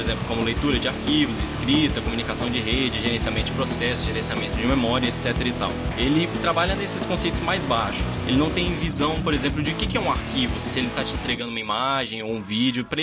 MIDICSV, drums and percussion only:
0, 0, Header, 1, 2, 480
1, 0, Start_track
1, 0, Key_signature, 2, "minor"
1, 0, Tempo, 330943
1, 1065, Time_signature, 4, 2, 24, 8
1, 18841, End_track
2, 0, Start_track
2, 0, Title_t, "Drums"
2, 97, Note_on_c, 9, 49, 93
2, 101, Note_on_c, 9, 36, 116
2, 242, Note_off_c, 9, 49, 0
2, 246, Note_off_c, 9, 36, 0
2, 342, Note_on_c, 9, 49, 67
2, 487, Note_off_c, 9, 49, 0
2, 585, Note_on_c, 9, 49, 95
2, 598, Note_on_c, 9, 38, 116
2, 730, Note_off_c, 9, 49, 0
2, 743, Note_off_c, 9, 38, 0
2, 822, Note_on_c, 9, 36, 94
2, 823, Note_on_c, 9, 49, 72
2, 967, Note_off_c, 9, 36, 0
2, 968, Note_off_c, 9, 49, 0
2, 1057, Note_on_c, 9, 49, 98
2, 1059, Note_on_c, 9, 36, 124
2, 1202, Note_off_c, 9, 49, 0
2, 1204, Note_off_c, 9, 36, 0
2, 1304, Note_on_c, 9, 49, 74
2, 1449, Note_off_c, 9, 49, 0
2, 1545, Note_on_c, 9, 49, 92
2, 1558, Note_on_c, 9, 38, 121
2, 1690, Note_off_c, 9, 49, 0
2, 1703, Note_off_c, 9, 38, 0
2, 1794, Note_on_c, 9, 49, 70
2, 1939, Note_off_c, 9, 49, 0
2, 2026, Note_on_c, 9, 36, 122
2, 2030, Note_on_c, 9, 49, 92
2, 2171, Note_off_c, 9, 36, 0
2, 2175, Note_off_c, 9, 49, 0
2, 2272, Note_on_c, 9, 49, 69
2, 2417, Note_off_c, 9, 49, 0
2, 2511, Note_on_c, 9, 49, 86
2, 2524, Note_on_c, 9, 38, 122
2, 2656, Note_off_c, 9, 49, 0
2, 2669, Note_off_c, 9, 38, 0
2, 2743, Note_on_c, 9, 49, 66
2, 2747, Note_on_c, 9, 36, 91
2, 2756, Note_on_c, 9, 38, 33
2, 2888, Note_off_c, 9, 49, 0
2, 2892, Note_off_c, 9, 36, 0
2, 2901, Note_off_c, 9, 38, 0
2, 2987, Note_on_c, 9, 36, 116
2, 2988, Note_on_c, 9, 49, 86
2, 3132, Note_off_c, 9, 36, 0
2, 3133, Note_off_c, 9, 49, 0
2, 3234, Note_on_c, 9, 49, 68
2, 3379, Note_off_c, 9, 49, 0
2, 3472, Note_on_c, 9, 49, 91
2, 3485, Note_on_c, 9, 38, 117
2, 3617, Note_off_c, 9, 49, 0
2, 3630, Note_off_c, 9, 38, 0
2, 3707, Note_on_c, 9, 49, 64
2, 3852, Note_off_c, 9, 49, 0
2, 3949, Note_on_c, 9, 36, 119
2, 3950, Note_on_c, 9, 49, 91
2, 4094, Note_off_c, 9, 36, 0
2, 4095, Note_off_c, 9, 49, 0
2, 4186, Note_on_c, 9, 49, 66
2, 4331, Note_off_c, 9, 49, 0
2, 4428, Note_on_c, 9, 49, 93
2, 4441, Note_on_c, 9, 38, 121
2, 4573, Note_off_c, 9, 49, 0
2, 4586, Note_off_c, 9, 38, 0
2, 4656, Note_on_c, 9, 49, 73
2, 4662, Note_on_c, 9, 36, 90
2, 4669, Note_on_c, 9, 38, 35
2, 4801, Note_off_c, 9, 49, 0
2, 4807, Note_off_c, 9, 36, 0
2, 4814, Note_off_c, 9, 38, 0
2, 4900, Note_on_c, 9, 49, 98
2, 4902, Note_on_c, 9, 36, 117
2, 5045, Note_off_c, 9, 49, 0
2, 5047, Note_off_c, 9, 36, 0
2, 5143, Note_on_c, 9, 49, 76
2, 5288, Note_off_c, 9, 49, 0
2, 5369, Note_on_c, 9, 49, 95
2, 5382, Note_on_c, 9, 38, 123
2, 5514, Note_off_c, 9, 49, 0
2, 5527, Note_off_c, 9, 38, 0
2, 5611, Note_on_c, 9, 49, 72
2, 5756, Note_off_c, 9, 49, 0
2, 5846, Note_on_c, 9, 49, 95
2, 5854, Note_on_c, 9, 36, 118
2, 5991, Note_off_c, 9, 49, 0
2, 5999, Note_off_c, 9, 36, 0
2, 6088, Note_on_c, 9, 49, 66
2, 6234, Note_off_c, 9, 49, 0
2, 6325, Note_on_c, 9, 49, 95
2, 6338, Note_on_c, 9, 38, 119
2, 6470, Note_off_c, 9, 49, 0
2, 6483, Note_off_c, 9, 38, 0
2, 6565, Note_on_c, 9, 49, 69
2, 6575, Note_on_c, 9, 36, 97
2, 6710, Note_off_c, 9, 49, 0
2, 6720, Note_off_c, 9, 36, 0
2, 6812, Note_on_c, 9, 49, 88
2, 6816, Note_on_c, 9, 36, 119
2, 6957, Note_off_c, 9, 49, 0
2, 6961, Note_off_c, 9, 36, 0
2, 7053, Note_on_c, 9, 49, 64
2, 7198, Note_off_c, 9, 49, 0
2, 7295, Note_on_c, 9, 49, 87
2, 7308, Note_on_c, 9, 38, 118
2, 7440, Note_off_c, 9, 49, 0
2, 7453, Note_off_c, 9, 38, 0
2, 7534, Note_on_c, 9, 49, 67
2, 7679, Note_off_c, 9, 49, 0
2, 7772, Note_on_c, 9, 49, 92
2, 7776, Note_on_c, 9, 36, 115
2, 7917, Note_off_c, 9, 49, 0
2, 7921, Note_off_c, 9, 36, 0
2, 8015, Note_on_c, 9, 49, 68
2, 8160, Note_off_c, 9, 49, 0
2, 8250, Note_on_c, 9, 49, 93
2, 8263, Note_on_c, 9, 38, 117
2, 8395, Note_off_c, 9, 49, 0
2, 8408, Note_off_c, 9, 38, 0
2, 8490, Note_on_c, 9, 49, 67
2, 8491, Note_on_c, 9, 36, 89
2, 8503, Note_on_c, 9, 38, 35
2, 8635, Note_off_c, 9, 49, 0
2, 8636, Note_off_c, 9, 36, 0
2, 8648, Note_off_c, 9, 38, 0
2, 8725, Note_on_c, 9, 49, 93
2, 8728, Note_on_c, 9, 36, 115
2, 8871, Note_off_c, 9, 49, 0
2, 8873, Note_off_c, 9, 36, 0
2, 8972, Note_on_c, 9, 49, 73
2, 9118, Note_off_c, 9, 49, 0
2, 9195, Note_on_c, 9, 49, 99
2, 9208, Note_on_c, 9, 38, 116
2, 9340, Note_off_c, 9, 49, 0
2, 9353, Note_off_c, 9, 38, 0
2, 9444, Note_on_c, 9, 49, 77
2, 9589, Note_off_c, 9, 49, 0
2, 9682, Note_on_c, 9, 36, 119
2, 9686, Note_on_c, 9, 49, 101
2, 9827, Note_off_c, 9, 36, 0
2, 9831, Note_off_c, 9, 49, 0
2, 9929, Note_on_c, 9, 49, 72
2, 10074, Note_off_c, 9, 49, 0
2, 10162, Note_on_c, 9, 49, 95
2, 10175, Note_on_c, 9, 38, 117
2, 10307, Note_off_c, 9, 49, 0
2, 10320, Note_off_c, 9, 38, 0
2, 10401, Note_on_c, 9, 36, 88
2, 10402, Note_on_c, 9, 49, 71
2, 10415, Note_on_c, 9, 38, 36
2, 10546, Note_off_c, 9, 36, 0
2, 10547, Note_off_c, 9, 49, 0
2, 10561, Note_off_c, 9, 38, 0
2, 10641, Note_on_c, 9, 36, 121
2, 10659, Note_on_c, 9, 38, 70
2, 10786, Note_off_c, 9, 36, 0
2, 10804, Note_off_c, 9, 38, 0
2, 11127, Note_on_c, 9, 48, 80
2, 11273, Note_off_c, 9, 48, 0
2, 11602, Note_on_c, 9, 36, 115
2, 11607, Note_on_c, 9, 47, 94
2, 11747, Note_off_c, 9, 36, 0
2, 11752, Note_off_c, 9, 47, 0
2, 11847, Note_on_c, 9, 45, 90
2, 11992, Note_off_c, 9, 45, 0
2, 12088, Note_on_c, 9, 43, 107
2, 12233, Note_off_c, 9, 43, 0
2, 12332, Note_on_c, 9, 43, 99
2, 12478, Note_off_c, 9, 43, 0
2, 12571, Note_on_c, 9, 36, 106
2, 12578, Note_on_c, 9, 57, 104
2, 12716, Note_off_c, 9, 36, 0
2, 12723, Note_off_c, 9, 57, 0
2, 12808, Note_on_c, 9, 36, 92
2, 12808, Note_on_c, 9, 51, 72
2, 12953, Note_off_c, 9, 36, 0
2, 12953, Note_off_c, 9, 51, 0
2, 13056, Note_on_c, 9, 51, 90
2, 13069, Note_on_c, 9, 38, 102
2, 13201, Note_off_c, 9, 51, 0
2, 13214, Note_off_c, 9, 38, 0
2, 13290, Note_on_c, 9, 36, 83
2, 13297, Note_on_c, 9, 51, 69
2, 13435, Note_off_c, 9, 36, 0
2, 13442, Note_off_c, 9, 51, 0
2, 13532, Note_on_c, 9, 36, 101
2, 13536, Note_on_c, 9, 51, 93
2, 13677, Note_off_c, 9, 36, 0
2, 13681, Note_off_c, 9, 51, 0
2, 13770, Note_on_c, 9, 36, 87
2, 13771, Note_on_c, 9, 51, 66
2, 13915, Note_off_c, 9, 36, 0
2, 13916, Note_off_c, 9, 51, 0
2, 14015, Note_on_c, 9, 51, 90
2, 14028, Note_on_c, 9, 38, 103
2, 14160, Note_off_c, 9, 51, 0
2, 14173, Note_off_c, 9, 38, 0
2, 14249, Note_on_c, 9, 51, 62
2, 14250, Note_on_c, 9, 36, 85
2, 14394, Note_off_c, 9, 51, 0
2, 14395, Note_off_c, 9, 36, 0
2, 14501, Note_on_c, 9, 38, 58
2, 14646, Note_off_c, 9, 38, 0
2, 14729, Note_on_c, 9, 36, 104
2, 14874, Note_off_c, 9, 36, 0
2, 14985, Note_on_c, 9, 38, 65
2, 15130, Note_off_c, 9, 38, 0
2, 15214, Note_on_c, 9, 36, 99
2, 15359, Note_off_c, 9, 36, 0
2, 15463, Note_on_c, 9, 38, 78
2, 15608, Note_off_c, 9, 38, 0
2, 15709, Note_on_c, 9, 38, 65
2, 15854, Note_off_c, 9, 38, 0
2, 15941, Note_on_c, 9, 38, 90
2, 16086, Note_off_c, 9, 38, 0
2, 16174, Note_on_c, 9, 36, 97
2, 16175, Note_on_c, 9, 57, 79
2, 16319, Note_off_c, 9, 36, 0
2, 16320, Note_off_c, 9, 57, 0
2, 18841, End_track
0, 0, End_of_file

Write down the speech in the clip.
exemplo, como leitura de arquivos, escrita, comunicação de rede, gerenciamento de processos, gerenciamento de memória, etc e tal. Ele trabalha nesses conceitos mais baixos. Ele não tem visão, por exemplo, de o que é um arquivo, se ele está te entregando uma imagem ou um vídeo, para